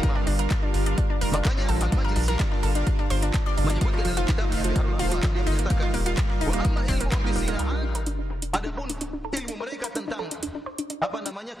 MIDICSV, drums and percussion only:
0, 0, Header, 1, 2, 480
1, 0, Start_track
1, 0, Key_signature, -2, "minor"
1, 0, Tempo, 472441
1, 34, Time_signature, 4, 2, 24, 8
1, 11496, End_track
2, 0, Start_track
2, 0, Title_t, "Drums"
2, 32, Note_on_c, 9, 42, 90
2, 33, Note_off_c, 9, 42, 0
2, 33, Note_on_c, 9, 36, 119
2, 33, Note_on_c, 9, 42, 53
2, 135, Note_off_c, 9, 36, 0
2, 135, Note_off_c, 9, 42, 0
2, 273, Note_on_c, 9, 42, 72
2, 273, Note_on_c, 9, 46, 107
2, 374, Note_off_c, 9, 42, 0
2, 374, Note_off_c, 9, 46, 0
2, 397, Note_on_c, 9, 42, 64
2, 499, Note_off_c, 9, 42, 0
2, 512, Note_on_c, 9, 38, 119
2, 512, Note_on_c, 9, 42, 92
2, 513, Note_off_c, 9, 42, 0
2, 513, Note_on_c, 9, 36, 121
2, 513, Note_on_c, 9, 39, 115
2, 513, Note_on_c, 9, 42, 51
2, 614, Note_off_c, 9, 38, 0
2, 615, Note_off_c, 9, 36, 0
2, 615, Note_off_c, 9, 39, 0
2, 615, Note_off_c, 9, 42, 0
2, 753, Note_on_c, 9, 38, 53
2, 753, Note_on_c, 9, 42, 69
2, 753, Note_on_c, 9, 46, 95
2, 854, Note_off_c, 9, 38, 0
2, 854, Note_off_c, 9, 42, 0
2, 855, Note_off_c, 9, 46, 0
2, 877, Note_on_c, 9, 42, 65
2, 979, Note_off_c, 9, 42, 0
2, 993, Note_on_c, 9, 36, 119
2, 993, Note_on_c, 9, 42, 53
2, 1095, Note_off_c, 9, 36, 0
2, 1095, Note_off_c, 9, 42, 0
2, 1233, Note_on_c, 9, 42, 74
2, 1233, Note_on_c, 9, 46, 111
2, 1334, Note_off_c, 9, 42, 0
2, 1334, Note_off_c, 9, 46, 0
2, 1357, Note_on_c, 9, 42, 63
2, 1458, Note_off_c, 9, 42, 0
2, 1473, Note_on_c, 9, 36, 123
2, 1473, Note_on_c, 9, 38, 118
2, 1473, Note_on_c, 9, 39, 117
2, 1473, Note_on_c, 9, 42, 51
2, 1574, Note_off_c, 9, 38, 0
2, 1575, Note_off_c, 9, 36, 0
2, 1575, Note_off_c, 9, 39, 0
2, 1575, Note_off_c, 9, 42, 0
2, 1713, Note_on_c, 9, 42, 68
2, 1713, Note_on_c, 9, 46, 96
2, 1814, Note_off_c, 9, 46, 0
2, 1815, Note_off_c, 9, 42, 0
2, 1837, Note_on_c, 9, 42, 65
2, 1939, Note_off_c, 9, 42, 0
2, 1953, Note_on_c, 9, 36, 119
2, 1953, Note_on_c, 9, 42, 92
2, 2055, Note_off_c, 9, 36, 0
2, 2055, Note_off_c, 9, 42, 0
2, 2193, Note_on_c, 9, 42, 68
2, 2193, Note_on_c, 9, 46, 105
2, 2294, Note_off_c, 9, 42, 0
2, 2295, Note_off_c, 9, 46, 0
2, 2317, Note_on_c, 9, 42, 66
2, 2418, Note_off_c, 9, 42, 0
2, 2433, Note_on_c, 9, 36, 116
2, 2433, Note_on_c, 9, 38, 119
2, 2433, Note_on_c, 9, 39, 112
2, 2433, Note_on_c, 9, 42, 53
2, 2534, Note_off_c, 9, 38, 0
2, 2535, Note_off_c, 9, 36, 0
2, 2535, Note_off_c, 9, 39, 0
2, 2535, Note_off_c, 9, 42, 0
2, 2557, Note_on_c, 9, 38, 50
2, 2658, Note_off_c, 9, 38, 0
2, 2673, Note_on_c, 9, 42, 69
2, 2673, Note_on_c, 9, 46, 91
2, 2774, Note_off_c, 9, 42, 0
2, 2774, Note_off_c, 9, 46, 0
2, 2797, Note_on_c, 9, 42, 67
2, 2898, Note_off_c, 9, 42, 0
2, 2913, Note_on_c, 9, 36, 120
2, 2913, Note_on_c, 9, 42, 91
2, 3014, Note_off_c, 9, 36, 0
2, 3015, Note_off_c, 9, 42, 0
2, 3037, Note_on_c, 9, 42, 45
2, 3139, Note_off_c, 9, 42, 0
2, 3153, Note_on_c, 9, 42, 71
2, 3153, Note_on_c, 9, 46, 108
2, 3254, Note_off_c, 9, 42, 0
2, 3254, Note_off_c, 9, 46, 0
2, 3276, Note_on_c, 9, 42, 47
2, 3277, Note_off_c, 9, 42, 0
2, 3277, Note_on_c, 9, 42, 67
2, 3378, Note_off_c, 9, 42, 0
2, 3393, Note_on_c, 9, 36, 120
2, 3393, Note_on_c, 9, 38, 118
2, 3393, Note_on_c, 9, 39, 116
2, 3393, Note_on_c, 9, 42, 54
2, 3494, Note_off_c, 9, 36, 0
2, 3494, Note_off_c, 9, 38, 0
2, 3494, Note_off_c, 9, 42, 0
2, 3495, Note_off_c, 9, 39, 0
2, 3632, Note_on_c, 9, 42, 70
2, 3633, Note_on_c, 9, 46, 91
2, 3734, Note_off_c, 9, 42, 0
2, 3734, Note_off_c, 9, 46, 0
2, 3756, Note_on_c, 9, 42, 66
2, 3757, Note_on_c, 9, 38, 54
2, 3858, Note_off_c, 9, 38, 0
2, 3858, Note_off_c, 9, 42, 0
2, 3872, Note_on_c, 9, 42, 58
2, 3873, Note_off_c, 9, 42, 0
2, 3873, Note_on_c, 9, 36, 115
2, 3873, Note_on_c, 9, 42, 91
2, 3974, Note_off_c, 9, 36, 0
2, 3974, Note_off_c, 9, 42, 0
2, 4113, Note_on_c, 9, 42, 68
2, 4113, Note_on_c, 9, 46, 107
2, 4214, Note_off_c, 9, 46, 0
2, 4215, Note_off_c, 9, 42, 0
2, 4237, Note_on_c, 9, 42, 69
2, 4338, Note_off_c, 9, 42, 0
2, 4353, Note_on_c, 9, 36, 113
2, 4353, Note_on_c, 9, 38, 120
2, 4353, Note_on_c, 9, 39, 114
2, 4353, Note_on_c, 9, 42, 56
2, 4454, Note_off_c, 9, 38, 0
2, 4455, Note_off_c, 9, 36, 0
2, 4455, Note_off_c, 9, 39, 0
2, 4455, Note_off_c, 9, 42, 0
2, 4593, Note_on_c, 9, 38, 54
2, 4593, Note_on_c, 9, 42, 69
2, 4593, Note_on_c, 9, 46, 88
2, 4694, Note_off_c, 9, 38, 0
2, 4694, Note_off_c, 9, 42, 0
2, 4695, Note_off_c, 9, 46, 0
2, 4717, Note_on_c, 9, 42, 67
2, 4818, Note_off_c, 9, 42, 0
2, 4833, Note_on_c, 9, 36, 114
2, 4833, Note_on_c, 9, 42, 92
2, 4935, Note_off_c, 9, 36, 0
2, 4935, Note_off_c, 9, 42, 0
2, 5073, Note_on_c, 9, 42, 71
2, 5073, Note_on_c, 9, 46, 105
2, 5175, Note_off_c, 9, 42, 0
2, 5175, Note_off_c, 9, 46, 0
2, 5197, Note_on_c, 9, 42, 69
2, 5299, Note_off_c, 9, 42, 0
2, 5313, Note_on_c, 9, 36, 115
2, 5313, Note_on_c, 9, 38, 120
2, 5313, Note_on_c, 9, 39, 118
2, 5313, Note_on_c, 9, 42, 56
2, 5414, Note_off_c, 9, 38, 0
2, 5415, Note_off_c, 9, 36, 0
2, 5415, Note_off_c, 9, 39, 0
2, 5415, Note_off_c, 9, 42, 0
2, 5553, Note_on_c, 9, 42, 70
2, 5553, Note_on_c, 9, 46, 87
2, 5654, Note_off_c, 9, 42, 0
2, 5655, Note_off_c, 9, 46, 0
2, 5677, Note_on_c, 9, 42, 72
2, 5779, Note_off_c, 9, 42, 0
2, 5793, Note_on_c, 9, 42, 56
2, 5794, Note_on_c, 9, 36, 118
2, 5895, Note_off_c, 9, 36, 0
2, 5895, Note_off_c, 9, 42, 0
2, 6033, Note_on_c, 9, 42, 70
2, 6033, Note_on_c, 9, 46, 105
2, 6135, Note_off_c, 9, 42, 0
2, 6135, Note_off_c, 9, 46, 0
2, 6157, Note_on_c, 9, 42, 71
2, 6259, Note_off_c, 9, 42, 0
2, 6273, Note_on_c, 9, 38, 122
2, 6273, Note_on_c, 9, 39, 118
2, 6273, Note_on_c, 9, 42, 93
2, 6274, Note_on_c, 9, 36, 113
2, 6375, Note_off_c, 9, 36, 0
2, 6375, Note_off_c, 9, 38, 0
2, 6375, Note_off_c, 9, 39, 0
2, 6375, Note_off_c, 9, 42, 0
2, 6398, Note_on_c, 9, 38, 50
2, 6499, Note_off_c, 9, 38, 0
2, 6513, Note_on_c, 9, 42, 70
2, 6513, Note_on_c, 9, 46, 91
2, 6615, Note_off_c, 9, 42, 0
2, 6615, Note_off_c, 9, 46, 0
2, 6637, Note_on_c, 9, 42, 71
2, 6739, Note_off_c, 9, 42, 0
2, 6753, Note_on_c, 9, 42, 92
2, 6754, Note_on_c, 9, 36, 117
2, 6855, Note_off_c, 9, 36, 0
2, 6855, Note_off_c, 9, 42, 0
2, 6877, Note_on_c, 9, 42, 46
2, 6979, Note_off_c, 9, 42, 0
2, 6993, Note_on_c, 9, 42, 74
2, 6993, Note_on_c, 9, 46, 107
2, 6994, Note_on_c, 9, 36, 60
2, 7095, Note_off_c, 9, 36, 0
2, 7095, Note_off_c, 9, 42, 0
2, 7095, Note_off_c, 9, 46, 0
2, 7117, Note_on_c, 9, 42, 69
2, 7118, Note_off_c, 9, 42, 0
2, 7118, Note_on_c, 9, 42, 45
2, 7219, Note_off_c, 9, 42, 0
2, 7233, Note_on_c, 9, 42, 56
2, 7234, Note_off_c, 9, 42, 0
2, 7234, Note_on_c, 9, 36, 114
2, 7234, Note_on_c, 9, 38, 121
2, 7234, Note_on_c, 9, 39, 124
2, 7234, Note_on_c, 9, 42, 90
2, 7335, Note_off_c, 9, 36, 0
2, 7335, Note_off_c, 9, 39, 0
2, 7336, Note_off_c, 9, 38, 0
2, 7336, Note_off_c, 9, 42, 0
2, 7473, Note_on_c, 9, 46, 88
2, 7575, Note_off_c, 9, 46, 0
2, 7597, Note_on_c, 9, 42, 70
2, 7699, Note_off_c, 9, 42, 0
2, 7713, Note_on_c, 9, 42, 53
2, 7815, Note_off_c, 9, 42, 0
2, 7954, Note_on_c, 9, 42, 65
2, 8055, Note_off_c, 9, 42, 0
2, 8077, Note_on_c, 9, 42, 65
2, 8179, Note_off_c, 9, 42, 0
2, 8193, Note_on_c, 9, 42, 52
2, 8194, Note_off_c, 9, 42, 0
2, 8194, Note_on_c, 9, 42, 85
2, 8296, Note_off_c, 9, 42, 0
2, 8434, Note_on_c, 9, 38, 49
2, 8434, Note_on_c, 9, 42, 66
2, 8536, Note_off_c, 9, 38, 0
2, 8536, Note_off_c, 9, 42, 0
2, 8557, Note_on_c, 9, 42, 65
2, 8659, Note_off_c, 9, 42, 0
2, 8673, Note_on_c, 9, 42, 87
2, 8775, Note_off_c, 9, 42, 0
2, 8914, Note_on_c, 9, 42, 66
2, 9016, Note_off_c, 9, 42, 0
2, 9037, Note_on_c, 9, 42, 65
2, 9139, Note_off_c, 9, 42, 0
2, 9153, Note_on_c, 9, 42, 52
2, 9154, Note_off_c, 9, 42, 0
2, 9154, Note_on_c, 9, 42, 83
2, 9256, Note_off_c, 9, 42, 0
2, 9394, Note_on_c, 9, 42, 65
2, 9496, Note_off_c, 9, 42, 0
2, 9517, Note_on_c, 9, 42, 68
2, 9518, Note_off_c, 9, 42, 0
2, 9518, Note_on_c, 9, 42, 42
2, 9619, Note_off_c, 9, 42, 0
2, 9633, Note_on_c, 9, 42, 51
2, 9634, Note_off_c, 9, 42, 0
2, 9634, Note_on_c, 9, 42, 84
2, 9735, Note_off_c, 9, 42, 0
2, 9874, Note_on_c, 9, 42, 65
2, 9975, Note_off_c, 9, 42, 0
2, 9997, Note_on_c, 9, 42, 63
2, 10099, Note_off_c, 9, 42, 0
2, 10113, Note_on_c, 9, 42, 50
2, 10114, Note_off_c, 9, 42, 0
2, 10114, Note_on_c, 9, 42, 84
2, 10215, Note_off_c, 9, 42, 0
2, 10238, Note_on_c, 9, 38, 45
2, 10339, Note_off_c, 9, 38, 0
2, 10353, Note_on_c, 9, 38, 39
2, 10353, Note_on_c, 9, 42, 63
2, 10455, Note_off_c, 9, 38, 0
2, 10455, Note_off_c, 9, 42, 0
2, 10477, Note_on_c, 9, 42, 62
2, 10579, Note_off_c, 9, 42, 0
2, 10593, Note_on_c, 9, 42, 51
2, 10594, Note_off_c, 9, 42, 0
2, 10594, Note_on_c, 9, 42, 87
2, 10695, Note_off_c, 9, 42, 0
2, 10717, Note_on_c, 9, 42, 41
2, 10819, Note_off_c, 9, 42, 0
2, 10833, Note_on_c, 9, 42, 66
2, 10935, Note_off_c, 9, 42, 0
2, 10957, Note_on_c, 9, 42, 43
2, 11059, Note_off_c, 9, 42, 0
2, 11073, Note_on_c, 9, 42, 52
2, 11074, Note_off_c, 9, 42, 0
2, 11074, Note_on_c, 9, 42, 83
2, 11175, Note_off_c, 9, 42, 0
2, 11314, Note_on_c, 9, 42, 65
2, 11415, Note_off_c, 9, 42, 0
2, 11437, Note_on_c, 9, 38, 52
2, 11437, Note_on_c, 9, 42, 64
2, 11496, Note_off_c, 9, 38, 0
2, 11496, Note_off_c, 9, 42, 0
2, 11496, End_track
0, 0, End_of_file